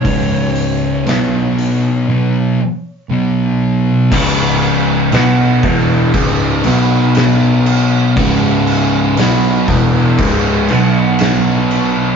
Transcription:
<<
  \new Staff \with { instrumentName = "Lead electric guitar" } { \time 4/4 \key cis \minor \tempo 4 = 59 cis''2. r4 | r1 | r1 | }
  \new Staff \with { instrumentName = "Distorted electric guitar" } { \clef bass \time 4/4 \key cis \minor <cis, gis, cis>4 <b, fis b>4 <b, fis b>8 r8 <b, fis b>4 | <cis, gis, cis>4 <b, fis b>8 <e, b, e>8 <cis, gis, cis>8 <b, fis b>4. | <cis, gis, cis>4 <b, fis b>8 <e, b, e>8 <cis, gis, cis>8 <b, fis b>4. | }
  \new Staff \with { instrumentName = "Distorted electric guitar" } { \clef bass \time 4/4 \key cis \minor <cis, gis, cis>4 <b, fis b>4 <b, fis b>8 r8 <b, fis b>4 | <cis, gis, cis>4 <b, fis b>8 <e, b, e>8 <cis, gis, cis>8 <b, fis b>4. | <cis, gis, cis>4 <b, fis b>8 <e, b, e>8 <cis, gis, cis>8 <b, fis b>4. | }
  \new Staff \with { instrumentName = "Overdriven electric guitar" } { \clef bass \time 4/4 \key cis \minor r1 | <cis, gis, cis>4 <b, fis b>8 <e, b, e>8 <cis, gis, cis>8 <b, fis b>4. | <cis, gis, cis>4 <b, fis b>8 <e, b, e>8 <cis, gis, cis>8 <b, fis b>4. | }
  \new Staff \with { instrumentName = "Grand piano" } { \clef bass \time 4/4 \key cis \minor cis,,4 b,,4 r2 | cis,,4 b,,8 e,,8 cis,,8 b,,4. | cis,,4 b,,8 e,,8 cis,,8 b,,4. | }
  \new DrumStaff \with { instrumentName = "Drums" } \drummode { \time 4/4 <hho bd>8 hho8 <hho sn>8 hho8 r4 r4 | <cymc bd>8 cymc8 <cymc sn>8 <cymc bd>8 <cymc bd>8 cymc8 <cymc sn>8 cymc8 | <cymc bd>8 cymc8 <cymc sn>8 <cymc bd>8 <cymc bd>8 cymc8 <cymc sn>8 cymc8 | }
>>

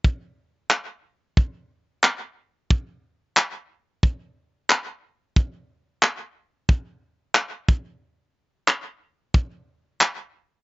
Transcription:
\new DrumStaff \with { instrumentName = "Drums" } \drummode { \time 4/4 \tempo 4 = 90 bd4 hc4 bd4 hc4 | bd4 hc4 bd4 hc4 | bd4 hc4 bd4 hc8 bd8 | r4 hc4 bd4 hc4 | }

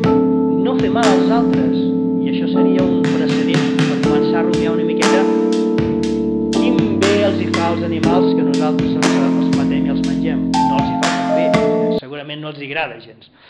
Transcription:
<<
  \new Staff \with { instrumentName = "Tine electric piano" } { \time 4/4 \key f \major \tempo 4 = 60 <fis a c' d' a'>4 <f fis a c' d' a'>4. <fis a c' d' a'>4. | <g bes d' e' a'>4 <g a bes d' e' a'>4. <g bes d' e' g'>4. | <f a c' ees' aes' a'>4 <f a c' ees' f'>4. <g'' a''>16 f''16 f''16 ees''16 <f a bes d' a' e''>8 | }
  \new Staff \with { instrumentName = "808-style bass" } { \clef bass \time 4/4 \key f \major d,,8. d,,8 d,16 d,,4 fis,,16 d,,4~ d,,16 | g,,8 bes,,8. r8 d,4 g,4~ g,16 | f,,8. f,,8. c,4~ c,16 ees,,8. bes,,8 | }
  \new DrumStaff \with { instrumentName = "Drums" } \drummode { \time 4/4 bd8. bd16 hc8 bd8 r8. bd16 sn16 sn16 sn16 sn16 | <hh bd>8 <hh bd>8 <hc hh>8 hh16 bd16 hh8 hh16 bd16 <hc hh>8 <hh ss>8 | <hh bd>8 hh16 bd16 <hc hh>8 <hh bd>8 hh8 hh16 bd16 <hc hh>8 <hh bd ss>8 | }
>>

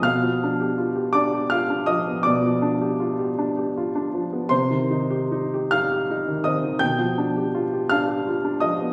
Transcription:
\new Staff \with { instrumentName = "Grand piano" } { \time 12/8 \key g \phrygian \tempo 4. = 54 << { <f'' f'''>4. <d'' d'''>8 <f'' f'''>8 <ees'' ees'''>8 <d'' d'''>2. | <c'' c'''>4. <f'' f'''>4 <ees'' ees'''>8 <g'' g'''>4. <f'' f'''>4 <ees'' ees'''>8 | } \\ { b,16 f16 d'16 g'16 f'16 g'16 d'16 g'16 f'16 d'16 f16 b16 b,16 f16 d'16 g'16 f'16 g'16 d'16 g'16 f'16 d'16 f16 b16 | c16 ees16 ees'16 g'16 ees'16 g'16 ees'16 g'16 ees'16 ees16 c'16 ees16 b,16 f16 d'16 g'16 f'16 g'16 d'16 g'16 f'16 d'16 f16 b16 | } >> }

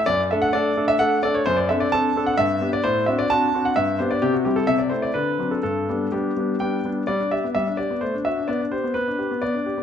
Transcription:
\new Staff \with { instrumentName = "Grand piano" } { \time 3/4 \key d \major \tempo 4 = 129 << { d''8 e''16 fis''16 d''8. e''16 fis''8 d''16 cis''16 | \key g \major c''16 d''16 e''16 d''16 a''8. fis''16 e''8. d''16 | c''8 e''16 d''16 a''8. fis''16 e''8 c''16 d''16 | g'16 fis'16 g'16 a'16 e''16 d''16 c''16 d''16 b'8. a'16 |
a'4 g'4 g''4 | d''8 e''8 e''8 d''8 c''8 e''8 | d''8 c''8 b'4 d''4 | } \\ { fis,8 <a d' a'>8 <a d' a'>8 <a d' a'>8 <a d' a'>8 <a d' a'>8 | fis,8 <c' d' a'>8 <c' d' a'>8 <c' d' a'>8 g,8 <b d' g'>8 | a,8 <c' d' fis'>8 <c' d' fis'>8 <c' d' fis'>8 g,8 <b d' g'>8 | c8 <g c' e'>8 c8 <a c' e'>8 d8 <fis c' d'>8 |
g,8 <g b d'>8 <g b d'>8 <g b d'>8 <g b d'>8 <g b d'>8 | g16 d'16 g'16 b16 g16 d'16 g'16 b16 a16 d'16 fis'16 d'16 | b16 d'16 g'16 b16 b16 d'16 g'16 b16 b16 d'16 g'16 b16 | } >> }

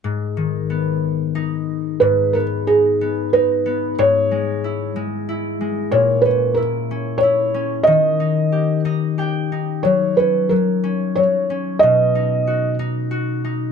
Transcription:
<<
  \new Staff \with { instrumentName = "Felt piano" } { \time 3/4 \key gis \minor \tempo 4 = 92 r2. | b'8 ais'8 gis'4 b'4 | cis''4. r4. | cis''8 b'8 ais'4 cis''4 |
dis''4. r4. | cis''8 b'8 ais'4 cis''4 | dis''4. r4. | }
  \new Staff \with { instrumentName = "Harp" } { \time 3/4 \key gis \minor << { r2. | r2. | r2. | r2. |
r4. dis''8 g''4 | r2. | r2. | } \\ { gis,8 dis8 b4 dis'4 | gis,8 b8 dis'8 b8 dis'8 b8 | gis,8 gis8 e'8 gis8 e'8 gis8 | ais,8 cis'8 e'8 cis'8 e'8 cis'8 |
dis8 dis'8 g'8 dis'8 g'8 dis'8 | fis8 cis'8 fis8 cis'8 fis8 cis'8 | b,8 dis'8 fis'8 dis'8 fis'8 dis'8 | } >> }
>>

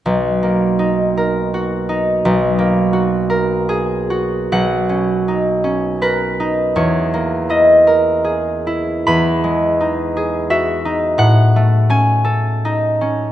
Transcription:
\new Staff \with { instrumentName = "Harp" } { \time 3/4 \key b \major \tempo 4 = 82 << { r2. | r2. | fis''2 b'4 | cis''4 dis''2 |
b''2 e''4 | fis''4 gis''2 | } \\ { b,,8 ais8 dis'8 ais'8 fis'8 dis'8 | b,,8 ais8 fis'8 ais'8 gis'8 fis'8 | b,,8 cis'8 dis'8 cis'8 ais'8 dis'8 | e,8 ais8 e'8 ais'8 gis'8 e'8 |
e,8 gis8 dis'8 gis'8 fis'8 dis'8 | a,8 a8 cis'8 a'8 dis'8 cis'8 | } >> }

